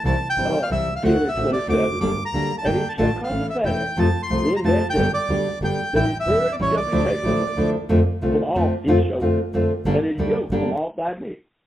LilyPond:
<<
  \new Staff \with { instrumentName = "Bandoneon" } { \time 3/4 \key d \minor \tempo 4 = 184 a''8. g''4 f''16 e''8. f''16 | fis''8. e''8. d''8 d'''4 | d'''8. bes''4 a''16 g''8. a''16 | a''8. f''8. e''8 g''4 |
a''8. c'''4 bes''16 a''8. g''16~ | g''8 d''4. g''4 | g''8. e''4 d''16 cis''8 d''8~ | d''2~ d''8 r8 |
\key f \major r2. | r2. | r2. | }
  \new Staff \with { instrumentName = "Nylon-string guitar" } { \time 3/4 \key d \minor <c e g c' e'>8 r8 <c e g c' e'>8 r8 <c e g c' e'>8 r8 | <d a c' fis'>8 r8 <d a c' fis'>8 r8 <d a c' fis'>8 r8 | <d g bes d' g'>8 r8 <d g bes d' g'>8 r8 <d g bes d' g'>8 r8 | <d a d' f'>8 r8 <e a cis' e'>8 r8 <e a cis' e'>8 r8 |
<c f a c' f'>8 r8 <c f a c' f'>8 r8 <c f a c' f'>8 r8 | <d g b d' g'>8 r8 <d g b d' g'>8 r8 <d g b d' g'>8 r8 | <e g cis' e'>8 r8 <e g cis' e'>8 r8 <e g cis' e'>8 r8 | <d f a d' e'>8 r8 <d f a d' e'>8 r8 <d f a d' e'>8 r8 |
\key f \major <d a c' f'>8 r8 <d a c' f'>8 r8 <d a c' f'>8 r8 | <d a c' f'>8 r8 <d a c' f'>8 r8 <d a c' f'>8 r8 | <d g bes d' g'>8 r8 <d g bes d' g'>8 r8 <d g bes d' g'>8 r8 | }
  \new Staff \with { instrumentName = "Double bass" } { \clef bass \time 3/4 \key d \minor c,8 r8 g,,8 r8 c,8 c,8 | d,8 r8 a,,8 r8 d,8 f,,8 | g,,8 r8 d,8 r8 g,,8 r8 | a,,8 r8 a,,8 r8 e,,8 r8 |
f,8 r8 c,8 r8 f,8 r8 | g,,8 r8 d,8 r8 g,,8 r8 | a,,8 r8 e,,8 r8 a,,8 c,8 | d,8 r8 a,,8 r8 d,8 r8 |
\key f \major f,8 r8 c,8 r8 f,8 r8 | f,8 r8 f,8 r8 f,8 r8 | g,,8 r8 d,8 r8 g,,8 r8 | }
>>